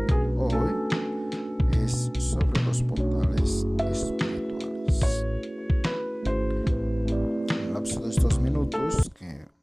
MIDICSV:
0, 0, Header, 1, 5, 480
1, 0, Start_track
1, 0, Key_signature, 3, "minor"
1, 0, Tempo, 821918
1, 52, Time_signature, 4, 2, 24, 8
1, 5274, End_track
2, 0, Start_track
2, 0, Title_t, "Felt piano"
2, 0, Program_c, 0, 0
2, 0, Note_on_c, 0, 70, 85
2, 66, Note_off_c, 0, 70, 0
2, 66, Note_on_c, 0, 68, 90
2, 118, Note_off_c, 0, 68, 0
2, 307, Note_on_c, 0, 69, 81
2, 1716, Note_off_c, 0, 69, 0
2, 2216, Note_on_c, 0, 76, 101
2, 2911, Note_off_c, 0, 76, 0
2, 2939, Note_on_c, 0, 73, 90
2, 3418, Note_on_c, 0, 71, 80
2, 3430, Note_off_c, 0, 73, 0
2, 3659, Note_on_c, 0, 72, 74
2, 3662, Note_off_c, 0, 71, 0
2, 4352, Note_off_c, 0, 72, 0
2, 5102, Note_on_c, 0, 69, 106
2, 5274, Note_off_c, 0, 69, 0
2, 5274, End_track
3, 0, Start_track
3, 0, Title_t, "Tine electric piano"
3, 0, Program_c, 1, 4
3, 0, Control_c, 1, 64, 127
3, 0, Note_on_c, 1, 56, 61
3, 0, Note_on_c, 1, 63, 60
3, 0, Note_on_c, 1, 65, 55
3, 0, Note_on_c, 1, 67, 56
3, 0, Note_on_c, 1, 72, 64
3, 33, Note_on_c, 1, 57, 67
3, 43, Note_on_c, 1, 61, 61
3, 54, Note_on_c, 1, 62, 59
3, 59, Control_c, 1, 64, 0
3, 60, Note_off_c, 1, 63, 0
3, 60, Note_off_c, 1, 65, 0
3, 61, Note_off_c, 1, 56, 0
3, 64, Note_off_c, 1, 72, 0
3, 64, Note_on_c, 1, 66, 63
3, 65, Note_off_c, 1, 67, 0
3, 75, Note_on_c, 1, 71, 75
3, 178, Control_c, 1, 64, 127
3, 225, Note_off_c, 1, 57, 0
3, 230, Note_off_c, 1, 61, 0
3, 235, Note_off_c, 1, 62, 0
3, 241, Note_off_c, 1, 66, 0
3, 246, Note_off_c, 1, 71, 0
3, 272, Note_on_c, 1, 57, 69
3, 282, Note_on_c, 1, 61, 67
3, 293, Note_on_c, 1, 62, 65
3, 302, Note_on_c, 1, 66, 66
3, 314, Note_on_c, 1, 80, 78
3, 939, Note_off_c, 1, 57, 0
3, 944, Note_off_c, 1, 61, 0
3, 950, Note_off_c, 1, 62, 0
3, 954, Note_off_c, 1, 66, 0
3, 960, Note_off_c, 1, 80, 0
3, 1712, Note_on_c, 1, 57, 70
3, 1723, Note_on_c, 1, 61, 65
3, 1733, Note_on_c, 1, 62, 66
3, 1743, Note_on_c, 1, 66, 67
3, 1753, Note_on_c, 1, 73, 75
3, 1905, Note_off_c, 1, 57, 0
3, 1910, Note_off_c, 1, 61, 0
3, 1915, Note_off_c, 1, 62, 0
3, 1920, Note_off_c, 1, 66, 0
3, 1925, Note_off_c, 1, 73, 0
3, 1953, Note_on_c, 1, 57, 85
3, 1964, Note_on_c, 1, 61, 70
3, 1974, Note_on_c, 1, 64, 72
3, 1979, Control_c, 1, 64, 0
3, 1985, Note_on_c, 1, 66, 75
3, 1996, Note_on_c, 1, 68, 87
3, 2070, Control_c, 1, 64, 127
3, 2145, Note_off_c, 1, 57, 0
3, 2150, Note_off_c, 1, 61, 0
3, 2155, Note_off_c, 1, 64, 0
3, 2161, Note_off_c, 1, 66, 0
3, 2166, Note_off_c, 1, 68, 0
3, 2195, Note_on_c, 1, 57, 68
3, 2204, Note_on_c, 1, 61, 62
3, 2215, Note_on_c, 1, 64, 68
3, 2227, Note_on_c, 1, 66, 68
3, 2236, Note_on_c, 1, 71, 82
3, 2860, Note_off_c, 1, 57, 0
3, 2865, Note_off_c, 1, 61, 0
3, 2871, Note_off_c, 1, 64, 0
3, 2876, Note_off_c, 1, 66, 0
3, 2881, Note_off_c, 1, 71, 0
3, 3635, Note_on_c, 1, 57, 63
3, 3647, Note_on_c, 1, 61, 61
3, 3657, Note_on_c, 1, 64, 59
3, 3668, Note_on_c, 1, 66, 55
3, 3677, Note_on_c, 1, 68, 66
3, 3826, Note_off_c, 1, 57, 0
3, 3832, Note_off_c, 1, 61, 0
3, 3837, Note_off_c, 1, 64, 0
3, 3842, Note_off_c, 1, 66, 0
3, 3847, Note_off_c, 1, 68, 0
3, 3875, Note_on_c, 1, 57, 72
3, 3886, Note_on_c, 1, 60, 64
3, 3896, Note_on_c, 1, 64, 65
3, 3900, Control_c, 1, 64, 0
3, 3906, Note_on_c, 1, 67, 64
3, 3916, Note_on_c, 1, 71, 78
3, 4008, Control_c, 1, 64, 127
3, 4066, Note_off_c, 1, 57, 0
3, 4071, Note_off_c, 1, 60, 0
3, 4077, Note_off_c, 1, 64, 0
3, 4081, Note_off_c, 1, 67, 0
3, 4087, Note_off_c, 1, 71, 0
3, 4117, Note_on_c, 1, 57, 71
3, 4128, Note_on_c, 1, 60, 66
3, 4138, Note_on_c, 1, 64, 67
3, 4148, Note_on_c, 1, 67, 65
3, 4158, Note_on_c, 1, 74, 77
3, 4782, Note_off_c, 1, 57, 0
3, 4787, Note_off_c, 1, 60, 0
3, 4792, Note_off_c, 1, 64, 0
3, 4797, Note_off_c, 1, 67, 0
3, 4802, Note_off_c, 1, 74, 0
3, 5274, End_track
4, 0, Start_track
4, 0, Title_t, "Fingered electric bass"
4, 0, Program_c, 2, 33
4, 53, Note_on_c, 2, 35, 100
4, 379, Note_off_c, 2, 35, 0
4, 933, Note_on_c, 2, 35, 88
4, 1000, Note_off_c, 2, 35, 0
4, 1011, Note_on_c, 2, 47, 88
4, 1209, Note_off_c, 2, 47, 0
4, 1253, Note_on_c, 2, 35, 76
4, 1450, Note_off_c, 2, 35, 0
4, 1495, Note_on_c, 2, 47, 88
4, 1691, Note_off_c, 2, 47, 0
4, 1734, Note_on_c, 2, 35, 81
4, 1931, Note_off_c, 2, 35, 0
4, 1972, Note_on_c, 2, 30, 85
4, 2299, Note_off_c, 2, 30, 0
4, 2853, Note_on_c, 2, 32, 81
4, 2920, Note_off_c, 2, 32, 0
4, 2931, Note_on_c, 2, 33, 83
4, 3129, Note_off_c, 2, 33, 0
4, 3651, Note_on_c, 2, 32, 78
4, 3849, Note_off_c, 2, 32, 0
4, 3893, Note_on_c, 2, 33, 94
4, 4219, Note_off_c, 2, 33, 0
4, 4774, Note_on_c, 2, 35, 98
4, 4840, Note_off_c, 2, 35, 0
4, 4851, Note_on_c, 2, 36, 90
4, 5049, Note_off_c, 2, 36, 0
4, 5274, End_track
5, 0, Start_track
5, 0, Title_t, "Drums"
5, 52, Note_on_c, 9, 36, 97
5, 52, Note_on_c, 9, 42, 79
5, 110, Note_off_c, 9, 36, 0
5, 110, Note_off_c, 9, 42, 0
5, 292, Note_on_c, 9, 42, 61
5, 351, Note_off_c, 9, 42, 0
5, 528, Note_on_c, 9, 42, 62
5, 537, Note_on_c, 9, 38, 112
5, 586, Note_off_c, 9, 42, 0
5, 596, Note_off_c, 9, 38, 0
5, 770, Note_on_c, 9, 42, 68
5, 775, Note_on_c, 9, 38, 34
5, 829, Note_off_c, 9, 42, 0
5, 833, Note_off_c, 9, 38, 0
5, 933, Note_on_c, 9, 36, 90
5, 991, Note_off_c, 9, 36, 0
5, 1010, Note_on_c, 9, 36, 75
5, 1010, Note_on_c, 9, 42, 62
5, 1068, Note_off_c, 9, 36, 0
5, 1069, Note_off_c, 9, 42, 0
5, 1253, Note_on_c, 9, 42, 71
5, 1312, Note_off_c, 9, 42, 0
5, 1407, Note_on_c, 9, 36, 89
5, 1465, Note_off_c, 9, 36, 0
5, 1488, Note_on_c, 9, 42, 81
5, 1491, Note_on_c, 9, 38, 107
5, 1546, Note_off_c, 9, 42, 0
5, 1550, Note_off_c, 9, 38, 0
5, 1731, Note_on_c, 9, 42, 49
5, 1789, Note_off_c, 9, 42, 0
5, 1889, Note_on_c, 9, 36, 91
5, 1947, Note_off_c, 9, 36, 0
5, 1971, Note_on_c, 9, 42, 78
5, 1972, Note_on_c, 9, 36, 95
5, 2030, Note_off_c, 9, 36, 0
5, 2030, Note_off_c, 9, 42, 0
5, 2213, Note_on_c, 9, 42, 58
5, 2271, Note_off_c, 9, 42, 0
5, 2448, Note_on_c, 9, 42, 69
5, 2458, Note_on_c, 9, 38, 104
5, 2507, Note_off_c, 9, 42, 0
5, 2516, Note_off_c, 9, 38, 0
5, 2690, Note_on_c, 9, 42, 68
5, 2749, Note_off_c, 9, 42, 0
5, 2853, Note_on_c, 9, 36, 104
5, 2911, Note_off_c, 9, 36, 0
5, 2929, Note_on_c, 9, 42, 67
5, 2930, Note_on_c, 9, 36, 78
5, 2988, Note_off_c, 9, 36, 0
5, 2988, Note_off_c, 9, 42, 0
5, 3173, Note_on_c, 9, 42, 66
5, 3232, Note_off_c, 9, 42, 0
5, 3328, Note_on_c, 9, 36, 89
5, 3386, Note_off_c, 9, 36, 0
5, 3411, Note_on_c, 9, 42, 85
5, 3414, Note_on_c, 9, 38, 104
5, 3469, Note_off_c, 9, 42, 0
5, 3473, Note_off_c, 9, 38, 0
5, 3652, Note_on_c, 9, 42, 50
5, 3711, Note_off_c, 9, 42, 0
5, 3893, Note_on_c, 9, 36, 94
5, 3894, Note_on_c, 9, 42, 75
5, 3951, Note_off_c, 9, 36, 0
5, 3952, Note_off_c, 9, 42, 0
5, 4134, Note_on_c, 9, 42, 56
5, 4193, Note_off_c, 9, 42, 0
5, 4370, Note_on_c, 9, 42, 67
5, 4380, Note_on_c, 9, 38, 104
5, 4429, Note_off_c, 9, 42, 0
5, 4439, Note_off_c, 9, 38, 0
5, 4611, Note_on_c, 9, 42, 69
5, 4669, Note_off_c, 9, 42, 0
5, 4773, Note_on_c, 9, 36, 98
5, 4832, Note_off_c, 9, 36, 0
5, 4849, Note_on_c, 9, 42, 68
5, 4850, Note_on_c, 9, 36, 78
5, 4908, Note_off_c, 9, 42, 0
5, 4909, Note_off_c, 9, 36, 0
5, 5092, Note_on_c, 9, 42, 68
5, 5150, Note_off_c, 9, 42, 0
5, 5248, Note_on_c, 9, 36, 85
5, 5274, Note_off_c, 9, 36, 0
5, 5274, End_track
0, 0, End_of_file